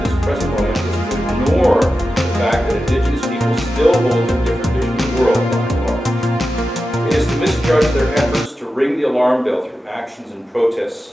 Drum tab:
HH |xxxxxxxxxxxxxxxx|xxxxxxxxxxxxxxxx|xxxxxxxxxxxxxxxx|
SD |----o-------o---|----o-------o---|----o---ooooo-oo|
BD |o-------o-o---o-|o-------o-o-----|o-------o-o---o-|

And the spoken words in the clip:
this present moment is to ignore the fact that Indigenous peoples still hold to a different vision of the world, by and large. It is to misjudge their efforts to ring the alarm bell through actions and protests